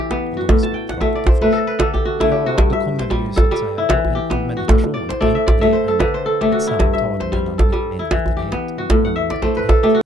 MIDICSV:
0, 0, Header, 1, 3, 480
1, 0, Start_track
1, 0, Tempo, 525394
1, 449, Time_signature, 4, 2, 24, 8
1, 9149, End_track
2, 0, Start_track
2, 0, Title_t, "Kora"
2, 0, Program_c, 0, 46
2, 0, Note_on_c, 0, 52, 77
2, 0, Note_on_c, 0, 64, 64
2, 0, Note_on_c, 0, 67, 71
2, 0, Note_on_c, 0, 69, 67
2, 99, Note_on_c, 0, 59, 78
2, 337, Note_on_c, 0, 66, 64
2, 391, Note_off_c, 0, 67, 0
2, 446, Note_on_c, 0, 45, 81
2, 456, Note_off_c, 0, 69, 0
2, 494, Note_off_c, 0, 52, 0
2, 576, Note_on_c, 0, 81, 70
2, 675, Note_on_c, 0, 79, 66
2, 730, Note_off_c, 0, 66, 0
2, 814, Note_on_c, 0, 78, 65
2, 919, Note_on_c, 0, 57, 71
2, 920, Note_on_c, 0, 76, 68
2, 1055, Note_on_c, 0, 74, 72
2, 1060, Note_off_c, 0, 64, 0
2, 1158, Note_on_c, 0, 72, 66
2, 1213, Note_off_c, 0, 59, 0
2, 1292, Note_off_c, 0, 57, 0
2, 1295, Note_on_c, 0, 71, 69
2, 1296, Note_on_c, 0, 57, 75
2, 1370, Note_off_c, 0, 81, 0
2, 1395, Note_on_c, 0, 69, 77
2, 1449, Note_off_c, 0, 45, 0
2, 1524, Note_off_c, 0, 71, 0
2, 1527, Note_off_c, 0, 79, 0
2, 1528, Note_on_c, 0, 71, 72
2, 1583, Note_off_c, 0, 72, 0
2, 1629, Note_off_c, 0, 69, 0
2, 1633, Note_on_c, 0, 69, 72
2, 1634, Note_on_c, 0, 50, 80
2, 1695, Note_off_c, 0, 78, 0
2, 1768, Note_on_c, 0, 67, 68
2, 1864, Note_off_c, 0, 76, 0
2, 1876, Note_on_c, 0, 66, 68
2, 2008, Note_off_c, 0, 57, 0
2, 2011, Note_on_c, 0, 64, 70
2, 2012, Note_on_c, 0, 57, 76
2, 2067, Note_off_c, 0, 74, 0
2, 2112, Note_off_c, 0, 67, 0
2, 2115, Note_on_c, 0, 67, 63
2, 2170, Note_off_c, 0, 66, 0
2, 2251, Note_on_c, 0, 66, 72
2, 2354, Note_on_c, 0, 43, 91
2, 2406, Note_off_c, 0, 50, 0
2, 2490, Note_on_c, 0, 76, 63
2, 2651, Note_off_c, 0, 71, 0
2, 2729, Note_on_c, 0, 72, 65
2, 2833, Note_on_c, 0, 55, 84
2, 2837, Note_off_c, 0, 69, 0
2, 2888, Note_off_c, 0, 66, 0
2, 3072, Note_on_c, 0, 69, 66
2, 3199, Note_off_c, 0, 55, 0
2, 3209, Note_on_c, 0, 55, 79
2, 3364, Note_off_c, 0, 43, 0
2, 3364, Note_off_c, 0, 55, 0
2, 3406, Note_off_c, 0, 67, 0
2, 3434, Note_off_c, 0, 76, 0
2, 3443, Note_off_c, 0, 64, 0
2, 3453, Note_on_c, 0, 64, 66
2, 3553, Note_on_c, 0, 52, 87
2, 3791, Note_on_c, 0, 67, 70
2, 3814, Note_off_c, 0, 72, 0
2, 3836, Note_off_c, 0, 57, 0
2, 3928, Note_on_c, 0, 59, 72
2, 4173, Note_on_c, 0, 66, 64
2, 4227, Note_off_c, 0, 67, 0
2, 4276, Note_off_c, 0, 69, 0
2, 4277, Note_on_c, 0, 45, 81
2, 4323, Note_off_c, 0, 52, 0
2, 4511, Note_on_c, 0, 74, 72
2, 4650, Note_on_c, 0, 72, 65
2, 4704, Note_off_c, 0, 59, 0
2, 4753, Note_off_c, 0, 74, 0
2, 4756, Note_on_c, 0, 57, 77
2, 4757, Note_on_c, 0, 74, 69
2, 4884, Note_off_c, 0, 64, 0
2, 4887, Note_on_c, 0, 76, 73
2, 4989, Note_off_c, 0, 74, 0
2, 4993, Note_on_c, 0, 74, 64
2, 5125, Note_off_c, 0, 57, 0
2, 5125, Note_off_c, 0, 76, 0
2, 5129, Note_on_c, 0, 57, 72
2, 5129, Note_on_c, 0, 76, 66
2, 5230, Note_off_c, 0, 72, 0
2, 5233, Note_on_c, 0, 72, 71
2, 5284, Note_off_c, 0, 45, 0
2, 5372, Note_on_c, 0, 69, 74
2, 5475, Note_on_c, 0, 71, 71
2, 5478, Note_on_c, 0, 50, 80
2, 5508, Note_off_c, 0, 66, 0
2, 5530, Note_off_c, 0, 72, 0
2, 5611, Note_on_c, 0, 72, 68
2, 5713, Note_off_c, 0, 69, 0
2, 5717, Note_on_c, 0, 69, 74
2, 5852, Note_off_c, 0, 57, 0
2, 5855, Note_on_c, 0, 67, 66
2, 5856, Note_on_c, 0, 57, 72
2, 5960, Note_on_c, 0, 66, 69
2, 6005, Note_off_c, 0, 74, 0
2, 6074, Note_off_c, 0, 76, 0
2, 6095, Note_on_c, 0, 64, 71
2, 6206, Note_on_c, 0, 43, 86
2, 6246, Note_off_c, 0, 50, 0
2, 6260, Note_off_c, 0, 66, 0
2, 6335, Note_on_c, 0, 76, 63
2, 6576, Note_off_c, 0, 72, 0
2, 6579, Note_on_c, 0, 72, 66
2, 6634, Note_off_c, 0, 71, 0
2, 6687, Note_on_c, 0, 55, 70
2, 6921, Note_off_c, 0, 69, 0
2, 6925, Note_on_c, 0, 69, 60
2, 7046, Note_off_c, 0, 55, 0
2, 7057, Note_on_c, 0, 55, 70
2, 7145, Note_off_c, 0, 67, 0
2, 7209, Note_off_c, 0, 43, 0
2, 7210, Note_off_c, 0, 55, 0
2, 7279, Note_off_c, 0, 76, 0
2, 7297, Note_off_c, 0, 64, 0
2, 7301, Note_on_c, 0, 64, 68
2, 7408, Note_on_c, 0, 52, 83
2, 7644, Note_on_c, 0, 67, 67
2, 7664, Note_off_c, 0, 72, 0
2, 7680, Note_off_c, 0, 57, 0
2, 7784, Note_on_c, 0, 59, 73
2, 8024, Note_on_c, 0, 66, 62
2, 8078, Note_off_c, 0, 67, 0
2, 8129, Note_off_c, 0, 69, 0
2, 8134, Note_on_c, 0, 45, 84
2, 8174, Note_off_c, 0, 52, 0
2, 8265, Note_on_c, 0, 78, 65
2, 8366, Note_on_c, 0, 76, 69
2, 8502, Note_on_c, 0, 74, 67
2, 8607, Note_on_c, 0, 57, 74
2, 8609, Note_on_c, 0, 72, 67
2, 8664, Note_off_c, 0, 59, 0
2, 8733, Note_off_c, 0, 64, 0
2, 8741, Note_on_c, 0, 71, 70
2, 8851, Note_on_c, 0, 69, 69
2, 8978, Note_off_c, 0, 57, 0
2, 8982, Note_on_c, 0, 57, 77
2, 8984, Note_on_c, 0, 67, 71
2, 9039, Note_off_c, 0, 66, 0
2, 9039, Note_off_c, 0, 78, 0
2, 9086, Note_on_c, 0, 66, 77
2, 9139, Note_off_c, 0, 45, 0
2, 9149, Note_off_c, 0, 57, 0
2, 9149, Note_off_c, 0, 66, 0
2, 9149, Note_off_c, 0, 67, 0
2, 9149, Note_off_c, 0, 69, 0
2, 9149, Note_off_c, 0, 71, 0
2, 9149, Note_off_c, 0, 72, 0
2, 9149, Note_off_c, 0, 74, 0
2, 9149, Note_off_c, 0, 76, 0
2, 9149, End_track
3, 0, Start_track
3, 0, Title_t, "Djembe"
3, 98, Note_on_c, 9, 62, 63
3, 189, Note_off_c, 9, 62, 0
3, 448, Note_on_c, 9, 62, 83
3, 448, Note_on_c, 9, 64, 81
3, 539, Note_off_c, 9, 62, 0
3, 539, Note_off_c, 9, 64, 0
3, 580, Note_on_c, 9, 63, 58
3, 672, Note_off_c, 9, 63, 0
3, 816, Note_on_c, 9, 62, 57
3, 908, Note_off_c, 9, 62, 0
3, 925, Note_on_c, 9, 63, 78
3, 1016, Note_off_c, 9, 63, 0
3, 1053, Note_on_c, 9, 62, 25
3, 1145, Note_off_c, 9, 62, 0
3, 1156, Note_on_c, 9, 62, 76
3, 1156, Note_on_c, 9, 64, 79
3, 1248, Note_off_c, 9, 62, 0
3, 1248, Note_off_c, 9, 64, 0
3, 1293, Note_on_c, 9, 63, 58
3, 1384, Note_off_c, 9, 63, 0
3, 1642, Note_on_c, 9, 62, 74
3, 1642, Note_on_c, 9, 63, 70
3, 1733, Note_off_c, 9, 62, 0
3, 1733, Note_off_c, 9, 63, 0
3, 1777, Note_on_c, 9, 62, 25
3, 1777, Note_on_c, 9, 64, 57
3, 1869, Note_off_c, 9, 62, 0
3, 1869, Note_off_c, 9, 64, 0
3, 2019, Note_on_c, 9, 62, 59
3, 2019, Note_on_c, 9, 63, 56
3, 2111, Note_off_c, 9, 62, 0
3, 2111, Note_off_c, 9, 63, 0
3, 2359, Note_on_c, 9, 62, 71
3, 2359, Note_on_c, 9, 64, 73
3, 2451, Note_off_c, 9, 62, 0
3, 2451, Note_off_c, 9, 64, 0
3, 2495, Note_on_c, 9, 63, 57
3, 2586, Note_off_c, 9, 63, 0
3, 2735, Note_on_c, 9, 62, 56
3, 2826, Note_off_c, 9, 62, 0
3, 2841, Note_on_c, 9, 63, 74
3, 2932, Note_off_c, 9, 63, 0
3, 2979, Note_on_c, 9, 62, 25
3, 3070, Note_off_c, 9, 62, 0
3, 3084, Note_on_c, 9, 62, 72
3, 3084, Note_on_c, 9, 64, 75
3, 3175, Note_off_c, 9, 62, 0
3, 3175, Note_off_c, 9, 64, 0
3, 3217, Note_on_c, 9, 63, 56
3, 3309, Note_off_c, 9, 63, 0
3, 3561, Note_on_c, 9, 62, 78
3, 3561, Note_on_c, 9, 63, 75
3, 3652, Note_off_c, 9, 62, 0
3, 3652, Note_off_c, 9, 63, 0
3, 3697, Note_on_c, 9, 62, 25
3, 3697, Note_on_c, 9, 64, 57
3, 3788, Note_off_c, 9, 62, 0
3, 3788, Note_off_c, 9, 64, 0
3, 3938, Note_on_c, 9, 62, 62
3, 3938, Note_on_c, 9, 63, 59
3, 4029, Note_off_c, 9, 62, 0
3, 4029, Note_off_c, 9, 63, 0
3, 4287, Note_on_c, 9, 62, 81
3, 4287, Note_on_c, 9, 64, 86
3, 4378, Note_off_c, 9, 62, 0
3, 4378, Note_off_c, 9, 64, 0
3, 4421, Note_on_c, 9, 62, 26
3, 4421, Note_on_c, 9, 63, 58
3, 4512, Note_off_c, 9, 62, 0
3, 4512, Note_off_c, 9, 63, 0
3, 4662, Note_on_c, 9, 62, 55
3, 4754, Note_off_c, 9, 62, 0
3, 4770, Note_on_c, 9, 63, 82
3, 4861, Note_off_c, 9, 63, 0
3, 4904, Note_on_c, 9, 62, 25
3, 4996, Note_off_c, 9, 62, 0
3, 5005, Note_on_c, 9, 62, 74
3, 5005, Note_on_c, 9, 64, 73
3, 5097, Note_off_c, 9, 62, 0
3, 5097, Note_off_c, 9, 64, 0
3, 5143, Note_on_c, 9, 63, 59
3, 5235, Note_off_c, 9, 63, 0
3, 5484, Note_on_c, 9, 62, 68
3, 5484, Note_on_c, 9, 63, 63
3, 5575, Note_off_c, 9, 62, 0
3, 5575, Note_off_c, 9, 63, 0
3, 5621, Note_on_c, 9, 62, 22
3, 5713, Note_off_c, 9, 62, 0
3, 5861, Note_on_c, 9, 62, 47
3, 5952, Note_off_c, 9, 62, 0
3, 6211, Note_on_c, 9, 62, 61
3, 6211, Note_on_c, 9, 64, 59
3, 6303, Note_off_c, 9, 62, 0
3, 6303, Note_off_c, 9, 64, 0
3, 6348, Note_on_c, 9, 63, 48
3, 6439, Note_off_c, 9, 63, 0
3, 6584, Note_on_c, 9, 62, 50
3, 6675, Note_off_c, 9, 62, 0
3, 6694, Note_on_c, 9, 63, 65
3, 6786, Note_off_c, 9, 63, 0
3, 6828, Note_on_c, 9, 62, 21
3, 6919, Note_off_c, 9, 62, 0
3, 6937, Note_on_c, 9, 62, 62
3, 6937, Note_on_c, 9, 64, 64
3, 7028, Note_off_c, 9, 62, 0
3, 7028, Note_off_c, 9, 64, 0
3, 7067, Note_on_c, 9, 63, 51
3, 7158, Note_off_c, 9, 63, 0
3, 7410, Note_on_c, 9, 62, 69
3, 7410, Note_on_c, 9, 63, 62
3, 7501, Note_off_c, 9, 62, 0
3, 7501, Note_off_c, 9, 63, 0
3, 7544, Note_on_c, 9, 62, 21
3, 7544, Note_on_c, 9, 64, 54
3, 7635, Note_off_c, 9, 62, 0
3, 7635, Note_off_c, 9, 64, 0
3, 7784, Note_on_c, 9, 62, 51
3, 7875, Note_off_c, 9, 62, 0
3, 8130, Note_on_c, 9, 62, 66
3, 8130, Note_on_c, 9, 64, 65
3, 8221, Note_off_c, 9, 62, 0
3, 8221, Note_off_c, 9, 64, 0
3, 8499, Note_on_c, 9, 62, 49
3, 8590, Note_off_c, 9, 62, 0
3, 8609, Note_on_c, 9, 63, 70
3, 8700, Note_off_c, 9, 63, 0
3, 8746, Note_on_c, 9, 62, 23
3, 8837, Note_off_c, 9, 62, 0
3, 8854, Note_on_c, 9, 62, 70
3, 8854, Note_on_c, 9, 64, 69
3, 8945, Note_off_c, 9, 62, 0
3, 8945, Note_off_c, 9, 64, 0
3, 8989, Note_on_c, 9, 63, 58
3, 9080, Note_off_c, 9, 63, 0
3, 9149, End_track
0, 0, End_of_file